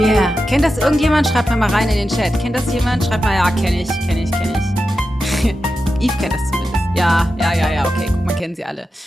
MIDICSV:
0, 0, Header, 1, 5, 480
1, 0, Start_track
1, 0, Tempo, 440205
1, 1599, Time_signature, 4, 2, 24, 8
1, 9157, End_track
2, 0, Start_track
2, 0, Title_t, "Steel pan"
2, 0, Program_c, 0, 114
2, 31, Note_on_c, 0, 79, 74
2, 80, Note_off_c, 0, 79, 0
2, 93, Note_on_c, 0, 79, 69
2, 174, Note_off_c, 0, 79, 0
2, 186, Note_on_c, 0, 79, 75
2, 259, Note_off_c, 0, 79, 0
2, 272, Note_on_c, 0, 79, 72
2, 347, Note_off_c, 0, 79, 0
2, 405, Note_on_c, 0, 77, 84
2, 892, Note_on_c, 0, 75, 69
2, 896, Note_off_c, 0, 77, 0
2, 1115, Note_off_c, 0, 75, 0
2, 1128, Note_on_c, 0, 75, 72
2, 1370, Note_off_c, 0, 75, 0
2, 1371, Note_on_c, 0, 79, 79
2, 1607, Note_on_c, 0, 77, 73
2, 1612, Note_off_c, 0, 79, 0
2, 3237, Note_off_c, 0, 77, 0
2, 3523, Note_on_c, 0, 81, 87
2, 4196, Note_off_c, 0, 81, 0
2, 4255, Note_on_c, 0, 79, 92
2, 4721, Note_on_c, 0, 77, 76
2, 4740, Note_off_c, 0, 79, 0
2, 4959, Note_on_c, 0, 79, 83
2, 4966, Note_off_c, 0, 77, 0
2, 5205, Note_off_c, 0, 79, 0
2, 5211, Note_on_c, 0, 81, 81
2, 5434, Note_on_c, 0, 84, 100
2, 5451, Note_off_c, 0, 81, 0
2, 6151, Note_on_c, 0, 82, 95
2, 6178, Note_off_c, 0, 84, 0
2, 6641, Note_on_c, 0, 80, 82
2, 6649, Note_off_c, 0, 82, 0
2, 6882, Note_on_c, 0, 82, 91
2, 6887, Note_off_c, 0, 80, 0
2, 7121, Note_on_c, 0, 84, 91
2, 7128, Note_off_c, 0, 82, 0
2, 7351, Note_on_c, 0, 81, 88
2, 7368, Note_off_c, 0, 84, 0
2, 8072, Note_on_c, 0, 77, 79
2, 8098, Note_off_c, 0, 81, 0
2, 8324, Note_off_c, 0, 77, 0
2, 8328, Note_on_c, 0, 75, 84
2, 8555, Note_on_c, 0, 72, 79
2, 8572, Note_off_c, 0, 75, 0
2, 9047, Note_on_c, 0, 74, 71
2, 9054, Note_off_c, 0, 72, 0
2, 9123, Note_off_c, 0, 74, 0
2, 9157, End_track
3, 0, Start_track
3, 0, Title_t, "Steel pan"
3, 0, Program_c, 1, 114
3, 40, Note_on_c, 1, 59, 67
3, 47, Note_on_c, 1, 63, 68
3, 55, Note_on_c, 1, 68, 81
3, 258, Note_off_c, 1, 59, 0
3, 262, Note_off_c, 1, 63, 0
3, 266, Note_off_c, 1, 68, 0
3, 400, Note_on_c, 1, 59, 66
3, 407, Note_on_c, 1, 63, 56
3, 409, Note_on_c, 1, 68, 69
3, 549, Note_off_c, 1, 59, 0
3, 553, Note_off_c, 1, 63, 0
3, 554, Note_off_c, 1, 68, 0
3, 635, Note_on_c, 1, 59, 65
3, 643, Note_on_c, 1, 63, 56
3, 649, Note_on_c, 1, 68, 71
3, 854, Note_off_c, 1, 59, 0
3, 858, Note_off_c, 1, 63, 0
3, 861, Note_off_c, 1, 68, 0
3, 997, Note_on_c, 1, 59, 65
3, 1002, Note_on_c, 1, 63, 60
3, 1009, Note_on_c, 1, 68, 78
3, 1216, Note_off_c, 1, 59, 0
3, 1218, Note_off_c, 1, 63, 0
3, 1222, Note_off_c, 1, 68, 0
3, 1349, Note_on_c, 1, 59, 60
3, 1357, Note_on_c, 1, 63, 58
3, 1367, Note_on_c, 1, 68, 60
3, 1593, Note_off_c, 1, 59, 0
3, 1598, Note_off_c, 1, 63, 0
3, 1602, Note_off_c, 1, 68, 0
3, 1829, Note_on_c, 1, 58, 63
3, 1834, Note_on_c, 1, 62, 55
3, 1841, Note_on_c, 1, 65, 64
3, 1909, Note_off_c, 1, 58, 0
3, 1912, Note_off_c, 1, 62, 0
3, 1915, Note_off_c, 1, 65, 0
3, 1956, Note_on_c, 1, 58, 72
3, 1963, Note_on_c, 1, 62, 64
3, 1967, Note_on_c, 1, 65, 74
3, 2175, Note_off_c, 1, 58, 0
3, 2178, Note_off_c, 1, 62, 0
3, 2180, Note_off_c, 1, 65, 0
3, 2298, Note_on_c, 1, 58, 65
3, 2303, Note_on_c, 1, 62, 70
3, 2310, Note_on_c, 1, 65, 77
3, 2457, Note_off_c, 1, 58, 0
3, 2459, Note_off_c, 1, 62, 0
3, 2463, Note_off_c, 1, 65, 0
3, 2547, Note_on_c, 1, 58, 81
3, 2551, Note_on_c, 1, 62, 74
3, 2561, Note_on_c, 1, 65, 80
3, 2769, Note_off_c, 1, 58, 0
3, 2771, Note_off_c, 1, 62, 0
3, 2776, Note_off_c, 1, 65, 0
3, 2906, Note_on_c, 1, 58, 74
3, 2913, Note_on_c, 1, 62, 69
3, 2920, Note_on_c, 1, 65, 82
3, 3129, Note_off_c, 1, 58, 0
3, 3133, Note_off_c, 1, 62, 0
3, 3136, Note_off_c, 1, 65, 0
3, 3269, Note_on_c, 1, 58, 68
3, 3275, Note_on_c, 1, 62, 68
3, 3281, Note_on_c, 1, 65, 76
3, 3512, Note_off_c, 1, 58, 0
3, 3516, Note_off_c, 1, 62, 0
3, 3519, Note_off_c, 1, 65, 0
3, 3752, Note_on_c, 1, 57, 66
3, 3760, Note_on_c, 1, 60, 59
3, 3765, Note_on_c, 1, 65, 63
3, 3830, Note_off_c, 1, 57, 0
3, 3834, Note_off_c, 1, 60, 0
3, 3836, Note_off_c, 1, 65, 0
3, 3878, Note_on_c, 1, 57, 72
3, 3885, Note_on_c, 1, 60, 62
3, 3891, Note_on_c, 1, 67, 77
3, 4095, Note_off_c, 1, 57, 0
3, 4098, Note_off_c, 1, 60, 0
3, 4101, Note_off_c, 1, 67, 0
3, 4231, Note_on_c, 1, 57, 66
3, 4241, Note_on_c, 1, 60, 54
3, 4243, Note_on_c, 1, 65, 69
3, 4383, Note_off_c, 1, 57, 0
3, 4388, Note_off_c, 1, 60, 0
3, 4389, Note_off_c, 1, 65, 0
3, 4469, Note_on_c, 1, 57, 66
3, 4474, Note_on_c, 1, 60, 58
3, 4481, Note_on_c, 1, 63, 68
3, 4690, Note_off_c, 1, 57, 0
3, 4692, Note_off_c, 1, 60, 0
3, 4696, Note_off_c, 1, 63, 0
3, 4843, Note_on_c, 1, 57, 66
3, 4849, Note_on_c, 1, 60, 58
3, 4855, Note_on_c, 1, 65, 68
3, 5058, Note_off_c, 1, 57, 0
3, 5061, Note_off_c, 1, 60, 0
3, 5064, Note_off_c, 1, 65, 0
3, 5187, Note_on_c, 1, 57, 57
3, 5194, Note_on_c, 1, 60, 58
3, 5202, Note_on_c, 1, 65, 64
3, 5432, Note_off_c, 1, 57, 0
3, 5435, Note_off_c, 1, 60, 0
3, 5439, Note_off_c, 1, 65, 0
3, 5675, Note_on_c, 1, 55, 62
3, 5678, Note_on_c, 1, 60, 57
3, 5688, Note_on_c, 1, 63, 66
3, 5752, Note_off_c, 1, 55, 0
3, 5753, Note_off_c, 1, 60, 0
3, 5759, Note_off_c, 1, 63, 0
3, 5796, Note_on_c, 1, 55, 67
3, 5804, Note_on_c, 1, 60, 65
3, 5808, Note_on_c, 1, 63, 78
3, 6015, Note_off_c, 1, 55, 0
3, 6019, Note_off_c, 1, 60, 0
3, 6021, Note_off_c, 1, 63, 0
3, 6144, Note_on_c, 1, 55, 60
3, 6152, Note_on_c, 1, 60, 59
3, 6159, Note_on_c, 1, 63, 72
3, 6300, Note_off_c, 1, 55, 0
3, 6304, Note_off_c, 1, 60, 0
3, 6307, Note_off_c, 1, 63, 0
3, 6390, Note_on_c, 1, 55, 68
3, 6394, Note_on_c, 1, 60, 61
3, 6400, Note_on_c, 1, 63, 71
3, 6611, Note_off_c, 1, 55, 0
3, 6613, Note_off_c, 1, 60, 0
3, 6616, Note_off_c, 1, 63, 0
3, 6754, Note_on_c, 1, 55, 71
3, 6759, Note_on_c, 1, 60, 67
3, 6763, Note_on_c, 1, 63, 75
3, 6975, Note_off_c, 1, 55, 0
3, 6977, Note_off_c, 1, 60, 0
3, 6979, Note_off_c, 1, 63, 0
3, 7114, Note_on_c, 1, 55, 62
3, 7120, Note_on_c, 1, 60, 64
3, 7127, Note_on_c, 1, 65, 73
3, 7357, Note_off_c, 1, 55, 0
3, 7360, Note_off_c, 1, 60, 0
3, 7364, Note_off_c, 1, 65, 0
3, 7602, Note_on_c, 1, 57, 59
3, 7604, Note_on_c, 1, 60, 52
3, 7615, Note_on_c, 1, 65, 67
3, 7677, Note_off_c, 1, 57, 0
3, 7678, Note_off_c, 1, 60, 0
3, 7683, Note_off_c, 1, 65, 0
3, 7721, Note_on_c, 1, 57, 67
3, 7723, Note_on_c, 1, 60, 64
3, 7734, Note_on_c, 1, 65, 77
3, 7939, Note_off_c, 1, 57, 0
3, 7940, Note_off_c, 1, 60, 0
3, 7945, Note_off_c, 1, 65, 0
3, 8069, Note_on_c, 1, 57, 64
3, 8074, Note_on_c, 1, 60, 55
3, 8079, Note_on_c, 1, 65, 67
3, 8224, Note_off_c, 1, 57, 0
3, 8227, Note_off_c, 1, 60, 0
3, 8229, Note_off_c, 1, 65, 0
3, 8306, Note_on_c, 1, 57, 69
3, 8311, Note_on_c, 1, 60, 61
3, 8317, Note_on_c, 1, 65, 72
3, 8531, Note_off_c, 1, 57, 0
3, 8534, Note_off_c, 1, 60, 0
3, 8537, Note_off_c, 1, 65, 0
3, 8681, Note_on_c, 1, 57, 72
3, 8690, Note_on_c, 1, 60, 62
3, 8694, Note_on_c, 1, 65, 74
3, 8899, Note_off_c, 1, 57, 0
3, 8904, Note_off_c, 1, 60, 0
3, 8906, Note_off_c, 1, 65, 0
3, 9038, Note_on_c, 1, 57, 62
3, 9041, Note_on_c, 1, 60, 52
3, 9048, Note_on_c, 1, 65, 61
3, 9157, Note_off_c, 1, 57, 0
3, 9157, Note_off_c, 1, 60, 0
3, 9157, Note_off_c, 1, 65, 0
3, 9157, End_track
4, 0, Start_track
4, 0, Title_t, "Fingered electric bass"
4, 0, Program_c, 2, 33
4, 0, Note_on_c, 2, 32, 93
4, 278, Note_off_c, 2, 32, 0
4, 396, Note_on_c, 2, 32, 74
4, 503, Note_off_c, 2, 32, 0
4, 525, Note_on_c, 2, 32, 84
4, 1017, Note_off_c, 2, 32, 0
4, 1120, Note_on_c, 2, 41, 74
4, 1517, Note_off_c, 2, 41, 0
4, 1601, Note_on_c, 2, 34, 100
4, 2196, Note_off_c, 2, 34, 0
4, 2312, Note_on_c, 2, 34, 80
4, 2419, Note_off_c, 2, 34, 0
4, 2438, Note_on_c, 2, 34, 85
4, 2733, Note_off_c, 2, 34, 0
4, 2794, Note_on_c, 2, 32, 66
4, 3011, Note_off_c, 2, 32, 0
4, 3040, Note_on_c, 2, 31, 68
4, 3254, Note_off_c, 2, 31, 0
4, 3273, Note_on_c, 2, 29, 82
4, 3491, Note_off_c, 2, 29, 0
4, 3524, Note_on_c, 2, 29, 86
4, 4118, Note_off_c, 2, 29, 0
4, 4235, Note_on_c, 2, 29, 77
4, 4340, Note_off_c, 2, 29, 0
4, 4361, Note_on_c, 2, 29, 86
4, 4854, Note_off_c, 2, 29, 0
4, 4957, Note_on_c, 2, 43, 80
4, 5355, Note_off_c, 2, 43, 0
4, 5440, Note_on_c, 2, 36, 94
4, 6036, Note_off_c, 2, 36, 0
4, 6153, Note_on_c, 2, 36, 85
4, 6260, Note_off_c, 2, 36, 0
4, 6276, Note_on_c, 2, 36, 84
4, 6772, Note_off_c, 2, 36, 0
4, 6877, Note_on_c, 2, 36, 78
4, 7276, Note_off_c, 2, 36, 0
4, 7356, Note_on_c, 2, 41, 100
4, 7956, Note_off_c, 2, 41, 0
4, 8075, Note_on_c, 2, 41, 77
4, 8182, Note_off_c, 2, 41, 0
4, 8202, Note_on_c, 2, 41, 88
4, 8697, Note_off_c, 2, 41, 0
4, 8806, Note_on_c, 2, 41, 74
4, 9157, Note_off_c, 2, 41, 0
4, 9157, End_track
5, 0, Start_track
5, 0, Title_t, "Drums"
5, 46, Note_on_c, 9, 42, 50
5, 155, Note_off_c, 9, 42, 0
5, 158, Note_on_c, 9, 42, 55
5, 161, Note_on_c, 9, 36, 77
5, 170, Note_on_c, 9, 82, 66
5, 267, Note_off_c, 9, 42, 0
5, 270, Note_off_c, 9, 36, 0
5, 279, Note_off_c, 9, 82, 0
5, 400, Note_on_c, 9, 42, 75
5, 406, Note_on_c, 9, 82, 90
5, 509, Note_off_c, 9, 42, 0
5, 515, Note_off_c, 9, 82, 0
5, 524, Note_on_c, 9, 42, 55
5, 535, Note_on_c, 9, 82, 25
5, 633, Note_off_c, 9, 42, 0
5, 642, Note_on_c, 9, 36, 101
5, 642, Note_on_c, 9, 42, 57
5, 644, Note_off_c, 9, 82, 0
5, 645, Note_on_c, 9, 82, 58
5, 751, Note_off_c, 9, 36, 0
5, 751, Note_off_c, 9, 42, 0
5, 754, Note_off_c, 9, 82, 0
5, 879, Note_on_c, 9, 82, 83
5, 885, Note_on_c, 9, 37, 81
5, 885, Note_on_c, 9, 42, 79
5, 988, Note_off_c, 9, 82, 0
5, 994, Note_off_c, 9, 37, 0
5, 994, Note_off_c, 9, 42, 0
5, 1013, Note_on_c, 9, 42, 63
5, 1117, Note_on_c, 9, 82, 53
5, 1122, Note_off_c, 9, 42, 0
5, 1122, Note_on_c, 9, 36, 72
5, 1124, Note_on_c, 9, 42, 50
5, 1226, Note_off_c, 9, 82, 0
5, 1231, Note_off_c, 9, 36, 0
5, 1233, Note_off_c, 9, 42, 0
5, 1363, Note_on_c, 9, 82, 75
5, 1365, Note_on_c, 9, 42, 65
5, 1472, Note_off_c, 9, 82, 0
5, 1474, Note_off_c, 9, 42, 0
5, 1490, Note_on_c, 9, 37, 64
5, 1490, Note_on_c, 9, 42, 47
5, 1599, Note_on_c, 9, 82, 54
5, 1600, Note_off_c, 9, 37, 0
5, 1600, Note_off_c, 9, 42, 0
5, 1600, Note_on_c, 9, 36, 90
5, 1603, Note_on_c, 9, 42, 52
5, 1708, Note_off_c, 9, 82, 0
5, 1709, Note_off_c, 9, 36, 0
5, 1712, Note_off_c, 9, 42, 0
5, 1840, Note_on_c, 9, 37, 71
5, 1840, Note_on_c, 9, 42, 68
5, 1840, Note_on_c, 9, 82, 71
5, 1949, Note_off_c, 9, 37, 0
5, 1949, Note_off_c, 9, 42, 0
5, 1950, Note_off_c, 9, 82, 0
5, 1969, Note_on_c, 9, 42, 57
5, 1973, Note_on_c, 9, 82, 21
5, 2078, Note_off_c, 9, 42, 0
5, 2078, Note_off_c, 9, 82, 0
5, 2078, Note_on_c, 9, 82, 59
5, 2079, Note_on_c, 9, 42, 62
5, 2081, Note_on_c, 9, 36, 80
5, 2187, Note_off_c, 9, 82, 0
5, 2188, Note_off_c, 9, 42, 0
5, 2190, Note_off_c, 9, 36, 0
5, 2323, Note_on_c, 9, 37, 68
5, 2323, Note_on_c, 9, 42, 81
5, 2432, Note_off_c, 9, 37, 0
5, 2432, Note_off_c, 9, 42, 0
5, 2447, Note_on_c, 9, 82, 23
5, 2452, Note_on_c, 9, 42, 58
5, 2556, Note_off_c, 9, 82, 0
5, 2556, Note_on_c, 9, 82, 55
5, 2561, Note_off_c, 9, 42, 0
5, 2562, Note_on_c, 9, 36, 93
5, 2565, Note_on_c, 9, 42, 55
5, 2665, Note_off_c, 9, 82, 0
5, 2671, Note_off_c, 9, 36, 0
5, 2674, Note_off_c, 9, 42, 0
5, 2803, Note_on_c, 9, 82, 85
5, 2811, Note_on_c, 9, 37, 75
5, 2811, Note_on_c, 9, 42, 69
5, 2912, Note_off_c, 9, 82, 0
5, 2920, Note_off_c, 9, 37, 0
5, 2920, Note_off_c, 9, 42, 0
5, 2929, Note_on_c, 9, 82, 25
5, 2937, Note_on_c, 9, 42, 53
5, 3039, Note_off_c, 9, 82, 0
5, 3043, Note_on_c, 9, 36, 74
5, 3043, Note_on_c, 9, 82, 60
5, 3044, Note_on_c, 9, 38, 50
5, 3046, Note_off_c, 9, 42, 0
5, 3152, Note_off_c, 9, 36, 0
5, 3152, Note_off_c, 9, 82, 0
5, 3153, Note_off_c, 9, 38, 0
5, 3181, Note_on_c, 9, 48, 52
5, 3280, Note_on_c, 9, 82, 86
5, 3287, Note_on_c, 9, 45, 59
5, 3290, Note_off_c, 9, 48, 0
5, 3389, Note_off_c, 9, 82, 0
5, 3396, Note_off_c, 9, 45, 0
5, 3404, Note_on_c, 9, 82, 27
5, 3417, Note_on_c, 9, 43, 72
5, 3513, Note_off_c, 9, 82, 0
5, 3517, Note_on_c, 9, 82, 60
5, 3524, Note_on_c, 9, 36, 87
5, 3526, Note_off_c, 9, 43, 0
5, 3527, Note_on_c, 9, 42, 51
5, 3626, Note_off_c, 9, 82, 0
5, 3633, Note_off_c, 9, 36, 0
5, 3636, Note_off_c, 9, 42, 0
5, 3757, Note_on_c, 9, 82, 88
5, 3774, Note_on_c, 9, 37, 71
5, 3774, Note_on_c, 9, 42, 71
5, 3866, Note_off_c, 9, 82, 0
5, 3883, Note_off_c, 9, 37, 0
5, 3883, Note_off_c, 9, 42, 0
5, 3894, Note_on_c, 9, 42, 55
5, 3997, Note_on_c, 9, 82, 68
5, 4002, Note_on_c, 9, 36, 72
5, 4003, Note_off_c, 9, 42, 0
5, 4003, Note_on_c, 9, 42, 58
5, 4106, Note_off_c, 9, 82, 0
5, 4111, Note_off_c, 9, 36, 0
5, 4112, Note_off_c, 9, 42, 0
5, 4240, Note_on_c, 9, 82, 91
5, 4245, Note_on_c, 9, 42, 67
5, 4349, Note_off_c, 9, 82, 0
5, 4354, Note_off_c, 9, 42, 0
5, 4366, Note_on_c, 9, 82, 25
5, 4369, Note_on_c, 9, 42, 55
5, 4475, Note_off_c, 9, 82, 0
5, 4476, Note_on_c, 9, 82, 59
5, 4478, Note_off_c, 9, 42, 0
5, 4480, Note_on_c, 9, 36, 98
5, 4482, Note_on_c, 9, 42, 57
5, 4585, Note_off_c, 9, 82, 0
5, 4589, Note_off_c, 9, 36, 0
5, 4591, Note_off_c, 9, 42, 0
5, 4715, Note_on_c, 9, 82, 86
5, 4718, Note_on_c, 9, 37, 73
5, 4718, Note_on_c, 9, 42, 70
5, 4824, Note_off_c, 9, 82, 0
5, 4827, Note_off_c, 9, 37, 0
5, 4827, Note_off_c, 9, 42, 0
5, 4843, Note_on_c, 9, 42, 60
5, 4952, Note_off_c, 9, 42, 0
5, 4956, Note_on_c, 9, 42, 57
5, 4957, Note_on_c, 9, 36, 78
5, 4962, Note_on_c, 9, 82, 64
5, 5065, Note_off_c, 9, 42, 0
5, 5066, Note_off_c, 9, 36, 0
5, 5071, Note_off_c, 9, 82, 0
5, 5193, Note_on_c, 9, 82, 80
5, 5194, Note_on_c, 9, 42, 60
5, 5302, Note_off_c, 9, 82, 0
5, 5303, Note_off_c, 9, 42, 0
5, 5324, Note_on_c, 9, 37, 68
5, 5324, Note_on_c, 9, 42, 52
5, 5433, Note_off_c, 9, 37, 0
5, 5433, Note_off_c, 9, 42, 0
5, 5435, Note_on_c, 9, 82, 65
5, 5438, Note_on_c, 9, 42, 61
5, 5439, Note_on_c, 9, 36, 94
5, 5544, Note_off_c, 9, 82, 0
5, 5547, Note_off_c, 9, 42, 0
5, 5548, Note_off_c, 9, 36, 0
5, 5678, Note_on_c, 9, 82, 86
5, 5679, Note_on_c, 9, 37, 78
5, 5679, Note_on_c, 9, 42, 74
5, 5787, Note_off_c, 9, 82, 0
5, 5788, Note_off_c, 9, 37, 0
5, 5788, Note_off_c, 9, 42, 0
5, 5802, Note_on_c, 9, 42, 59
5, 5911, Note_off_c, 9, 42, 0
5, 5915, Note_on_c, 9, 42, 59
5, 5916, Note_on_c, 9, 36, 81
5, 5921, Note_on_c, 9, 82, 64
5, 6024, Note_off_c, 9, 42, 0
5, 6025, Note_off_c, 9, 36, 0
5, 6030, Note_off_c, 9, 82, 0
5, 6152, Note_on_c, 9, 37, 74
5, 6152, Note_on_c, 9, 42, 79
5, 6158, Note_on_c, 9, 82, 92
5, 6261, Note_off_c, 9, 37, 0
5, 6261, Note_off_c, 9, 42, 0
5, 6267, Note_off_c, 9, 82, 0
5, 6281, Note_on_c, 9, 82, 25
5, 6282, Note_on_c, 9, 42, 61
5, 6390, Note_off_c, 9, 82, 0
5, 6390, Note_on_c, 9, 82, 65
5, 6391, Note_off_c, 9, 42, 0
5, 6395, Note_on_c, 9, 42, 61
5, 6398, Note_on_c, 9, 36, 107
5, 6499, Note_off_c, 9, 82, 0
5, 6504, Note_off_c, 9, 42, 0
5, 6507, Note_off_c, 9, 36, 0
5, 6632, Note_on_c, 9, 82, 93
5, 6636, Note_on_c, 9, 37, 79
5, 6636, Note_on_c, 9, 42, 78
5, 6741, Note_off_c, 9, 82, 0
5, 6745, Note_off_c, 9, 37, 0
5, 6745, Note_off_c, 9, 42, 0
5, 6763, Note_on_c, 9, 42, 56
5, 6872, Note_off_c, 9, 42, 0
5, 6872, Note_on_c, 9, 82, 55
5, 6873, Note_on_c, 9, 42, 52
5, 6877, Note_on_c, 9, 36, 71
5, 6981, Note_off_c, 9, 82, 0
5, 6982, Note_off_c, 9, 42, 0
5, 6986, Note_off_c, 9, 36, 0
5, 7118, Note_on_c, 9, 82, 77
5, 7120, Note_on_c, 9, 42, 65
5, 7227, Note_off_c, 9, 82, 0
5, 7229, Note_off_c, 9, 42, 0
5, 7248, Note_on_c, 9, 37, 62
5, 7248, Note_on_c, 9, 42, 52
5, 7357, Note_off_c, 9, 37, 0
5, 7357, Note_off_c, 9, 42, 0
5, 7358, Note_on_c, 9, 36, 90
5, 7359, Note_on_c, 9, 42, 53
5, 7360, Note_on_c, 9, 82, 62
5, 7468, Note_off_c, 9, 36, 0
5, 7468, Note_off_c, 9, 42, 0
5, 7469, Note_off_c, 9, 82, 0
5, 7596, Note_on_c, 9, 82, 91
5, 7605, Note_on_c, 9, 37, 72
5, 7605, Note_on_c, 9, 42, 74
5, 7705, Note_off_c, 9, 82, 0
5, 7714, Note_off_c, 9, 37, 0
5, 7714, Note_off_c, 9, 42, 0
5, 7735, Note_on_c, 9, 42, 56
5, 7838, Note_on_c, 9, 82, 73
5, 7842, Note_on_c, 9, 36, 82
5, 7844, Note_off_c, 9, 42, 0
5, 7844, Note_on_c, 9, 42, 53
5, 7947, Note_off_c, 9, 82, 0
5, 7951, Note_off_c, 9, 36, 0
5, 7953, Note_off_c, 9, 42, 0
5, 8090, Note_on_c, 9, 42, 72
5, 8199, Note_off_c, 9, 42, 0
5, 8205, Note_on_c, 9, 82, 24
5, 8219, Note_on_c, 9, 42, 56
5, 8314, Note_off_c, 9, 82, 0
5, 8317, Note_on_c, 9, 82, 66
5, 8326, Note_on_c, 9, 36, 104
5, 8328, Note_off_c, 9, 42, 0
5, 8331, Note_on_c, 9, 42, 59
5, 8426, Note_off_c, 9, 82, 0
5, 8435, Note_off_c, 9, 36, 0
5, 8440, Note_off_c, 9, 42, 0
5, 8553, Note_on_c, 9, 82, 89
5, 8571, Note_on_c, 9, 37, 80
5, 8571, Note_on_c, 9, 42, 74
5, 8662, Note_off_c, 9, 82, 0
5, 8680, Note_off_c, 9, 37, 0
5, 8680, Note_off_c, 9, 42, 0
5, 8702, Note_on_c, 9, 42, 59
5, 8793, Note_on_c, 9, 82, 61
5, 8807, Note_on_c, 9, 36, 76
5, 8811, Note_off_c, 9, 42, 0
5, 8816, Note_on_c, 9, 42, 47
5, 8902, Note_off_c, 9, 82, 0
5, 8916, Note_off_c, 9, 36, 0
5, 8925, Note_off_c, 9, 42, 0
5, 9042, Note_on_c, 9, 82, 92
5, 9053, Note_on_c, 9, 42, 65
5, 9151, Note_off_c, 9, 82, 0
5, 9157, Note_off_c, 9, 42, 0
5, 9157, End_track
0, 0, End_of_file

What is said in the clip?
Ja, yeah. kennt das irgendjemand? Schreibt mir mal rein in den Chat. Kennt das jemand? Schreibt mal, ja, kenne ich, kenne ich, kenne ich. Eve kennt das zumindest. Ja, ja, ja, ja, okay, guck, man kennen sie alle.